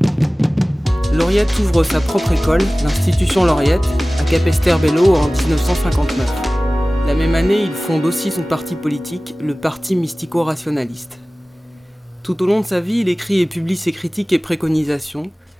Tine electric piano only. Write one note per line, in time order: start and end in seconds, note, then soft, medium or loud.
0.85 2.06 B3 medium
0.85 2.07 F#4 medium
0.85 2.07 A#4 medium
0.85 2.08 C#5 medium
2.08 2.23 A#3 medium
2.08 2.24 E4 medium
2.08 2.24 G#4 medium
2.08 2.25 E5 medium
2.24 3.45 A#3 medium
2.24 3.46 E4 medium
2.24 3.47 G#4 medium
2.24 3.47 D#5 medium
3.47 3.63 B3 medium
3.47 3.64 E4 medium
3.47 3.64 F#4 medium
3.47 3.64 E5 medium
3.64 4.85 B3 medium
3.64 4.86 E4 medium
3.64 4.86 F#4 medium
3.64 4.87 D#5 medium
4.87 5.02 B3 medium
4.87 5.03 E4 medium
4.87 5.03 F#4 medium
4.87 5.04 E5 medium
5.04 6.24 B3 medium
5.04 6.25 D#4 medium
5.04 6.26 A#4 medium
5.04 6.26 C#5 medium
6.27 6.41 B3 medium
6.27 6.43 D#4 medium
6.27 6.43 A#4 medium
6.27 6.43 F#5 medium
6.42 10.69 B3 medium
6.42 10.69 F#4 medium
6.42 10.70 A#4 medium
6.47 10.71 C#5 medium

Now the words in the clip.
Lauriette ouvre sa propre école, l'institution Lauriette, à Capesterre-Bello en 1959. La même année, il fonde aussi son parti politique, le Parti mystico-rationaliste. Tout au long de sa vie, il écrit et publie ses critiques et préconisations,